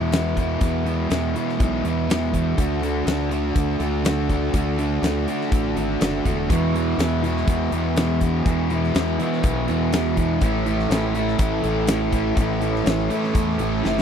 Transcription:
Already playing: E2 B2 E3 G#3 B3 E4
0.11 E2 B2 E3 G#3 B3 E4, snare, closed hi-hat
0.36 E2 B2 E3 G#3 B3 E4, kick, closed hi-hat
0.61 E2 B2 E3 G#3 B3 E4, kick, closed hi-hat
0.86 E2 B2 E3 G#3 B3 E4, closed hi-hat
1.09 E2 B2 E3 G#3 B3 E4, snare, closed hi-hat
1.35 E2 B2 E3 G#3 B3 E4, closed hi-hat
1.49 snare
1.60 B1 E2 B2 E3 G#3 B3 E4, kick, closed hi-hat
1.84 E2 B2 E3 G#3 B3 E4, closed hi-hat
2.09 E2 B2 E3 G#3 B3 E4, snare, closed hi-hat
2.33 E2 B2 E3 G#3 B3 E4, kick, closed hi-hat
2.58 D2 D3 A3 D4 F#4, kick, closed hi-hat
2.82 D3 A3 D4 F#4, closed hi-hat
3.06 D2 D3 A3 D4 F#4, snare, closed hi-hat
3.31 D3 A3 D4 F#4, closed hi-hat
3.55 D2 D3 A3 D4 F#4, kick, closed hi-hat
3.80 D2 D3 A3 D4 F#4, closed hi-hat
4.05 D3 A3 D4 F#4, snare, closed hi-hat
4.29 D3 A3 D4 F#4, kick, closed hi-hat
4.54 D2 D3 A3 D4 F#4, kick, closed hi-hat
4.79 D3 A3 D4 F#4, closed hi-hat
5.02 D2 D3 A3 D4 F#4, snare, closed hi-hat
5.27 D3 A3 D4 F#4, closed hi-hat
5.41 snare
5.51 A1 D3 A3 D4 F#4, kick, closed hi-hat
5.76 G#1 D3 A3 D4 F#4, closed hi-hat
6.01 F#1 D3 A3 D4 F#4, snare, closed hi-hat
6.25 E1 D3 A3 D4 F#4, kick, closed hi-hat
6.49 E2 B2 E3 G#3 B3 E4, kick, closed hi-hat
6.74 E2 B2 E3 G#3 B3 E4, closed hi-hat
6.98 E2 B2 E3 G#3 B3 E4, snare, closed hi-hat
7.23 E2 B2 E3 G#3 B3 E4, closed hi-hat
7.37 snare
7.47 E2 B2 E3 G#3 B3 E4, kick, closed hi-hat
7.72 E2 B2 E3 G#3 B3 E4, closed hi-hat
7.96 E2 B2 E3 G#3 B3 E4, snare, closed hi-hat
8.21 E2 B2 E3 G#3 B3 E4, kick, closed hi-hat
8.46 E2 B2 E3 G#3 B3 E4, kick, closed hi-hat
8.70 E2 B2 E3 G#3 B3 E4, closed hi-hat
8.84 snare
8.94 E2 B2 E3 G#3 B3 E4, snare, closed hi-hat
9.20 E2 B2 E3 G#3 B3 E4, closed hi-hat
9.33 snare
9.43 B1 E2 B2 E3 G#3 B3 E4, kick, closed hi-hat
9.68 E2 B2 E3 G#3 B3 E4, closed hi-hat
9.92 E2 B2 E3 G#3 B3 E4, snare, closed hi-hat
10.15 E2 B2 E3 G#3 B3 E4, kick, closed hi-hat
10.41 A1 A2 E3 A3 C#4 E4, kick, closed hi-hat
10.46 A3
10.66 A2 E3 A3 C#4 E4, closed hi-hat
10.79 snare
10.89 A1 A2 E3 A3 C#4 E4, snare, closed hi-hat
11.13 A2 E3 A3 C#4 E4, closed hi-hat
11.19 A2
11.28 snare
11.38 A1 A2 E3 A3 C#4 E4, kick, closed hi-hat
11.61 A1 A2 E3 A3 C#4 E4, closed hi-hat
11.87 A2 E3 A3 C#4 E4, snare, closed hi-hat
12.11 A2 E3 A3 C#4 E4, kick, closed hi-hat
12.36 A1 A2 E3 A3 C#4 E4, kick, closed hi-hat
12.60 A2 E3 A3 C#4 E4, closed hi-hat
12.76 snare
12.86 A1 A2 E3 A3 C#4 E4, snare, closed hi-hat
13.09 A2 E3 A3 C#4 E4, closed hi-hat
13.15 A2
13.24 snare
13.34 E2 A2 E3 A3 C#4 E4, kick, closed hi-hat
13.59 A1 A2 E3 A3 C#4 E4, closed hi-hat
13.84 F#1 A2 E3 A3 C#4 E4, snare
13.98 snare

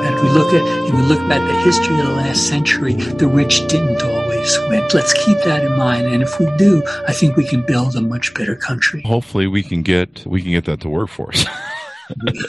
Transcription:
Already playing: A#2 F3 A3 D4 C5
0.23 F3
0.58 D4
0.93 F2 A#4
1.27 F3
1.63 A#3
1.99 D4
2.35 F3
2.72 D4
2.89 A#1
2.98 F2
3.06 D3
3.13 A#3 D5
3.24 F4
3.33 A4

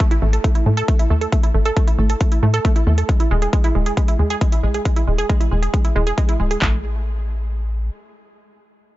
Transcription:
0.00 A3, kick, closed hi-hat
0.11 E4, closed hi-hat
0.22 A1 A3
0.33 A4, closed hi-hat
0.44 A3, kick, closed hi-hat
0.55 E4, closed hi-hat
0.66 A2 A3
0.77 A4, closed hi-hat
0.88 A3, kick, closed hi-hat
0.99 E4, closed hi-hat
1.10 E2 A3
1.21 A4, closed hi-hat
1.32 A3, kick, closed hi-hat
1.43 E4, closed hi-hat
1.54 A1 A3
1.65 A4, closed hi-hat
1.76 A3, kick, closed hi-hat
1.88 E4, closed hi-hat
1.99 A1 A3
2.10 A4, closed hi-hat
2.21 A3, kick, closed hi-hat
2.32 E4, closed hi-hat
2.43 A2 A3
2.54 A4, closed hi-hat
2.65 A3, kick, closed hi-hat
2.76 E4, closed hi-hat
2.87 E2 A3
2.98 A4, closed hi-hat
3.09 G#3, kick, closed hi-hat
3.20 E4, closed hi-hat
3.31 E1 G#3
3.42 G#4, closed hi-hat
3.53 G#3, kick, closed hi-hat
3.64 E4, closed hi-hat
3.75 E1 G#3
3.86 G#4, closed hi-hat
3.97 G#3, kick, closed hi-hat
4.08 E4, closed hi-hat
4.19 E2 G#3
4.30 G#4, closed hi-hat
4.41 G#3, kick, closed hi-hat
4.52 E4, closed hi-hat
4.63 B1 G#3
4.74 G#4, closed hi-hat
4.85 G#3, kick, closed hi-hat
4.96 E4, closed hi-hat
5.07 E1 G#3
5.18 G#4, closed hi-hat
5.29 G#3, kick, closed hi-hat
5.41 E4, closed hi-hat
5.51 E1 G#3
5.63 G#4, closed hi-hat
5.74 G#3, kick, closed hi-hat
5.85 E4, closed hi-hat
5.96 E1 G#3
6.07 G#4, closed hi-hat
6.18 G#3, kick, closed hi-hat
6.29 E4, closed hi-hat
6.40 D1 G#3
6.51 G#4, closed hi-hat
6.62 A1 A3, kick, clap

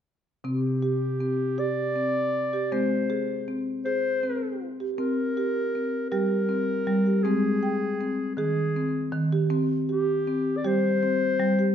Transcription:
0.44 C3 C4 G4
0.82 G4
1.20 C4
1.58 G4 D5
1.96 C4
2.53 G4
2.72 G#3 C4 C5
3.10 G#4
3.48 C4
3.85 G#4 C5
4.23 C4
4.80 G4
4.97 C4 A#4
5.37 G4
5.75 C4
6.10 G3 G4 A#4
6.49 C4
6.87 G3
7.06 G4
7.23 G#3 C4 G#4
7.63 G5
8.01 C4
8.36 D#3 G#4
8.76 C4
9.12 D#3
9.32 G4
9.50 C4
9.89 G4
10.27 C4
10.57 D5
10.65 G3 G4 C5
11.03 C4
11.40 G3
11.59 G4

